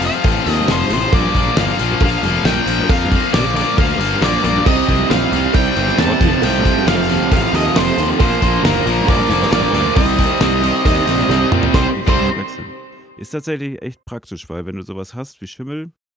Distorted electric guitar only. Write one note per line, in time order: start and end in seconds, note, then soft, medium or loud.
0.01 0.23 F2 medium
0.01 0.24 C3 medium
0.01 0.25 F3 loud
0.24 0.45 F2 loud
0.24 0.46 C3 loud
0.24 0.47 F3 loud
0.46 0.67 F2 medium
0.46 0.69 C3 medium
0.46 0.69 F3 medium
0.68 0.90 F2 loud
0.68 0.91 C3 loud
0.68 0.91 F3 loud
0.91 1.12 F2 medium
0.91 1.12 C3 loud
0.91 1.13 F3 loud
1.12 1.36 A#2 loud
1.12 1.36 F3 loud
1.12 1.37 A#3 loud
1.36 1.57 A#2 medium
1.36 1.58 F3 medium
1.36 1.58 A#3 loud
1.58 1.79 A#2 medium
1.58 1.80 F3 loud
1.58 1.80 A#3 loud
1.80 2.02 A#2 medium
1.80 2.02 F3 loud
1.80 2.02 A#3 loud
2.03 2.23 A#2 loud
2.03 2.24 F3 loud
2.03 2.25 A#3 loud
2.24 2.44 A#2 medium
2.24 2.45 F3 medium
2.24 2.45 A#3 loud
2.45 2.67 A#2 loud
2.45 2.67 F3 loud
2.45 2.67 A#3 loud
2.68 2.89 A#2 loud
2.68 2.89 F3 medium
2.68 2.90 A#3 loud
2.90 3.11 A#2 medium
2.90 3.12 F3 loud
2.90 3.12 A#3 medium
3.12 3.32 A#2 medium
3.12 3.33 F3 medium
3.12 3.33 A#3 medium
3.34 3.54 A#2 loud
3.34 3.56 F3 loud
3.34 3.56 A#3 loud
3.56 3.77 A#2 medium
3.56 3.77 F3 medium
3.56 3.78 A#3 medium
3.78 3.99 A#2 medium
3.78 4.00 F3 loud
3.78 3.99 A#3 loud
4.00 4.21 A#2 medium
4.00 4.22 F3 medium
4.00 4.21 A#3 loud
4.22 4.42 A#2 medium
4.22 4.42 F3 loud
4.22 4.43 A#3 loud
4.43 4.64 A#2 medium
4.43 4.64 F3 loud
4.43 4.65 A#3 loud
4.66 4.86 C3 medium
4.66 4.88 G3 medium
4.66 4.88 C4 loud
4.87 5.07 C3 medium
4.87 5.09 G3 medium
4.87 5.09 C4 loud
5.09 5.31 C3 medium
5.09 5.32 G3 loud
5.09 5.33 C4 loud
5.32 5.52 C3 medium
5.32 5.53 G3 medium
5.32 5.53 C4 loud
5.54 5.74 C3 loud
5.54 5.75 G3 loud
5.54 5.75 C4 loud
5.75 5.97 C3 medium
5.75 5.98 G3 medium
5.75 5.98 C4 loud
5.98 6.19 C3 loud
5.98 6.20 G3 loud
5.98 6.20 C4 loud
6.20 6.42 F2 loud
6.20 6.42 C3 loud
6.20 6.43 F3 loud
6.43 6.63 F2 medium
6.43 6.64 C3 loud
6.43 6.65 F3 loud
6.65 6.84 F2 medium
6.65 6.85 C3 medium
6.65 6.85 F3 medium
6.85 7.07 F2 medium
6.85 7.08 C3 loud
6.85 7.09 F3 loud
7.08 7.30 F2 medium
7.08 7.31 C3 medium
7.08 7.31 F3 loud
7.32 7.52 F2 loud
7.32 7.53 C3 loud
7.32 7.53 F3 loud
7.53 7.74 F2 medium
7.53 7.74 C3 medium
7.53 7.75 F3 loud
7.75 7.95 F2 loud
7.75 7.96 C3 loud
7.75 7.97 F3 loud
7.97 8.18 F2 medium
7.97 8.18 C3 medium
7.97 8.18 F3 loud
8.18 8.40 A#2 loud
8.18 8.41 F3 loud
8.18 8.42 A#3 loud
8.42 8.62 A#2 medium
8.42 8.63 F3 medium
8.42 8.63 A#3 medium
8.64 8.84 A#2 loud
8.64 8.84 F3 loud
8.64 8.85 A#3 loud
8.85 9.07 A#2 medium
8.85 9.07 F3 medium
8.85 9.08 A#3 loud
9.08 9.29 A#2 loud
9.08 9.30 F3 loud
9.08 9.30 A#3 loud
9.30 9.51 A#2 medium
9.30 9.52 F3 medium
9.30 9.52 A#3 loud
9.52 9.73 A#2 loud
9.52 9.74 F3 loud
9.52 9.74 A#3 loud
9.75 9.96 A#2 loud
9.75 9.96 F3 loud
9.75 9.96 A#3 loud
9.97 10.17 C3 medium
9.97 10.18 G3 loud
9.97 10.18 C4 loud
10.18 10.39 C3 medium
10.18 10.39 G3 medium
10.18 10.40 C4 loud
10.40 10.62 C3 loud
10.40 10.63 G3 medium
10.40 10.63 C4 loud
10.63 10.85 C3 medium
10.63 10.85 G3 loud
10.63 10.86 C4 loud
10.86 11.06 C3 loud
10.86 11.06 G3 loud
10.86 11.08 C4 loud
11.07 11.29 C3 medium
11.07 11.29 G3 medium
11.07 11.30 C4 medium
11.30 11.52 C3 loud
11.30 11.52 G3 loud
11.30 11.53 C4 loud
11.53 11.73 C3 medium
11.53 11.73 G3 loud
11.53 11.74 C4 medium
11.74 11.87 C3 medium
11.74 11.88 G3 loud
11.74 11.88 C4 loud
12.07 12.25 C3 medium
12.07 12.25 G3 medium
12.07 12.26 C4 loud